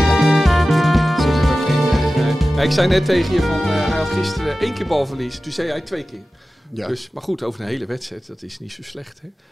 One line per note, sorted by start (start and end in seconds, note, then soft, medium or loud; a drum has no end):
0.00 0.13 D#2 loud
0.00 1.17 G3 medium
0.00 1.15 A#3 medium
0.00 7.27 A#3 medium
0.00 1.15 D4 medium
0.00 1.16 D#4 medium
0.00 0.48 G4 loud
0.00 0.91 A#4 loud
0.00 1.16 A#4 medium
0.00 1.17 D5 medium
0.00 1.17 G5 medium
0.00 0.91 A#5 loud
0.00 1.17 D6 medium
0.09 muted clean electric guitar stroke medium
0.09 closed hi-hat soft
0.19 0.37 D#3 loud
0.19 0.40 D4 medium
0.19 0.33 G4 medium
0.19 0.33 A#4 loud
0.19 closed hi-hat medium
0.34 muted clean electric guitar stroke soft
0.34 closed hi-hat medium
0.44 0.62 D#2 loud
0.44 0.64 F4 loud
0.44 muted clean electric guitar stroke soft
0.44 kick loud
0.44 closed hi-hat medium
0.58 muted clean electric guitar stroke soft
0.58 closed hi-hat soft
0.65 0.89 D4 medium
0.65 0.71 G4 medium
0.65 0.82 G4 medium
0.69 0.79 D#3 medium
0.69 1.21 F4 loud
0.69 0.81 A#4 medium
0.69 closed hi-hat medium
0.82 0.91 D#3 medium
0.82 muted clean electric guitar stroke medium
0.82 closed hi-hat medium
0.93 muted clean electric guitar stroke soft
0.93 kick loud
0.93 snare loud
1.07 muted clean electric guitar stroke medium
1.07 closed hi-hat soft
1.17 1.51 D2 loud
1.17 3.10 F#3 medium
1.17 3.10 A#3 medium
1.17 1.38 C4 medium
1.17 3.11 C4 medium
1.17 2.17 D4 medium
1.17 3.11 D4 medium
1.17 1.31 F#4 loud
1.17 1.26 G#4 medium
1.17 2.74 A4 loud
1.17 1.31 A#4 loud
1.17 3.37 D5 medium
1.17 3.37 F#5 medium
1.17 2.74 A5 loud
1.17 3.37 C6 medium
1.17 open hi-hat medium
1.27 3.14 A4 medium
1.32 muted clean electric guitar stroke soft
1.32 closed hi-hat medium
1.43 1.63 C4 medium
1.43 1.55 F#4 medium
1.43 1.55 A#4 loud
1.43 kick loud
1.43 closed hi-hat medium
1.56 muted clean electric guitar stroke soft
1.56 closed hi-hat medium
1.67 1.84 D3 loud
1.67 1.81 C4 medium
1.67 1.80 F#4 medium
1.67 1.79 A#4 medium
1.67 snare soft
1.67 closed hi-hat medium
1.80 1.97 C4 soft
1.80 1.96 F#4 medium
1.80 1.96 A#4 medium
1.80 closed hi-hat medium
1.92 2.08 D2 loud
1.92 kick loud
1.92 snare loud
2.05 muted clean electric guitar stroke soft
2.05 closed hi-hat soft
2.16 2.33 D3 loud
2.16 2.36 C4 medium
2.16 2.29 F#4 medium
2.16 2.29 A#4 medium
2.16 closed hi-hat medium
2.30 muted clean electric guitar stroke soft
2.30 closed hi-hat medium
2.41 2.57 D2 loud
2.41 muted clean electric guitar stroke soft
2.41 kick loud
2.41 closed hi-hat medium
2.54 muted clean electric guitar stroke medium
2.54 closed hi-hat medium
2.65 2.75 D3 loud
2.65 2.78 C4 medium
2.65 2.78 F#4 medium
2.65 2.77 A#4 medium
2.65 closed hi-hat medium
2.78 2.86 D3 medium
2.78 2.90 G3 medium
2.78 2.88 C4 soft
2.78 2.88 F#4 medium
2.78 2.90 G4 medium
2.78 2.88 A#4 medium
2.78 closed hi-hat soft
2.89 3.06 D3 medium
2.89 2.97 A3 medium
2.89 2.97 A4 medium
2.89 muted clean electric guitar stroke soft
2.89 kick loud
2.89 snare loud
2.98 3.06 A#3 medium
2.98 3.06 A#4 medium
3.02 3.14 C4 medium
3.02 3.14 C5 medium
3.02 muted clean electric guitar stroke soft
3.02 closed hi-hat soft
3.12 3.31 F#1 loud
3.12 3.33 C4 loud
3.12 3.22 D4 medium
3.12 3.27 F#4 loud
3.12 3.26 A#4 loud
3.12 3.22 D5 medium
3.12 open hi-hat medium
3.22 3.30 D#4 medium
3.22 3.30 D#5 medium
3.28 3.39 F#4 medium
3.28 3.39 F#5 medium
3.28 muted clean electric guitar stroke soft
3.28 closed hi-hat soft
3.38 3.55 G1 loud
3.38 5.06 F3 medium
3.38 5.06 G3 medium
3.38 5.07 A#3 medium
3.38 3.58 D4 medium
3.38 5.07 D4 medium
3.38 3.52 F4 medium
3.38 4.83 G4 loud
3.38 5.08 G4 medium
3.38 3.51 A#4 loud
3.38 5.08 F5 medium
3.38 5.08 G5 medium
3.38 4.83 G5 loud
3.38 5.08 D6 medium
3.38 kick loud
3.38 closed hi-hat medium
3.42 3.68 A#4 loud
3.52 muted clean electric guitar stroke soft
3.52 closed hi-hat soft
3.63 3.80 G2 loud
3.63 3.76 D4 medium
3.63 3.77 F4 medium
3.63 3.89 A4 loud
3.63 3.75 A#4 medium
3.63 closed hi-hat medium
3.77 3.92 D4 medium
3.77 3.92 F4 medium
3.77 3.92 A#4 medium
3.77 closed hi-hat medium
3.88 4.04 G1 loud
3.88 4.34 A#4 loud
3.88 kick loud
3.88 snare loud
4.01 muted clean electric guitar stroke soft
4.01 closed hi-hat soft
4.11 4.29 G2 loud
4.11 4.32 D4 medium
4.11 4.25 F4 loud
4.11 4.24 A#4 loud
4.11 closed hi-hat medium
4.26 closed hi-hat soft
4.36 4.53 G1 loud
4.36 5.07 A4 loud
4.36 muted clean electric guitar stroke soft
4.36 kick loud
4.36 closed hi-hat medium
4.50 muted clean electric guitar stroke soft
4.50 closed hi-hat soft
4.61 4.70 G2 loud
4.61 4.81 D4 medium
4.61 4.74 F4 loud
4.61 4.73 A#4 medium
4.61 closed hi-hat medium
4.74 4.82 G2 medium
4.74 muted clean electric guitar stroke soft
4.74 closed hi-hat soft
4.86 5.02 G2 medium
4.86 kick loud
4.86 snare loud
4.98 muted clean electric guitar stroke soft
4.98 closed hi-hat soft
5.08 5.43 A#1 medium
5.08 7.01 F3 medium
5.08 7.02 A#3 medium
5.08 5.30 C4 medium
5.08 7.02 C4 medium
5.08 5.24 D4 medium
5.08 7.02 D4 medium
5.08 7.02 F4 loud
5.08 5.23 A4 loud
5.08 7.03 A#4 medium
5.08 6.79 A#4 loud
5.08 7.29 D5 medium
5.08 7.03 F5 loud
5.08 7.29 A5 medium
5.08 7.29 C6 medium
5.08 open hi-hat medium
5.24 muted clean electric guitar stroke soft
5.24 closed hi-hat medium
5.34 5.54 C4 loud
5.34 5.48 D4 medium
5.34 5.47 A4 medium
5.34 kick loud
5.34 closed hi-hat medium
5.48 muted clean electric guitar stroke soft
5.48 closed hi-hat soft
5.59 5.75 A#2 medium
5.59 5.73 C4 medium
5.59 5.72 D4 medium
5.59 5.72 A4 medium
5.59 closed hi-hat medium
5.73 5.88 C4 medium
5.73 5.88 D4 medium
5.73 5.88 A4 medium
5.73 closed hi-hat medium
5.84 6.00 A#1 loud
5.84 kick loud
5.84 snare loud
5.97 muted clean electric guitar stroke medium
5.97 closed hi-hat soft
6.07 6.24 A#2 loud
6.07 6.28 C4 medium
6.07 6.22 D4 loud
6.07 6.21 A4 loud
6.07 closed hi-hat medium
6.21 muted clean electric guitar stroke soft
6.21 closed hi-hat soft
6.32 6.49 A#1 loud
6.32 muted clean electric guitar stroke soft
6.32 kick loud
6.32 closed hi-hat medium
6.46 muted clean electric guitar stroke medium
6.46 closed hi-hat medium
6.57 6.66 A#2 loud
6.57 6.70 C4 medium
6.57 6.69 D4 medium
6.57 6.69 A4 medium
6.57 closed hi-hat medium
6.70 6.78 A#2 medium
6.70 6.80 C4 medium
6.70 6.81 D4 medium
6.70 6.81 A4 medium
6.70 closed hi-hat soft
6.81 7.08 A#2 medium
6.81 muted clean electric guitar stroke soft
6.81 kick loud
6.81 snare loud
6.95 muted clean electric guitar stroke soft
6.95 closed hi-hat soft
7.06 7.23 A1 medium
7.06 7.26 C4 medium
7.06 7.20 D4 loud
7.06 7.19 A4 loud
7.06 open hi-hat medium
7.20 muted clean electric guitar stroke soft
7.20 closed hi-hat soft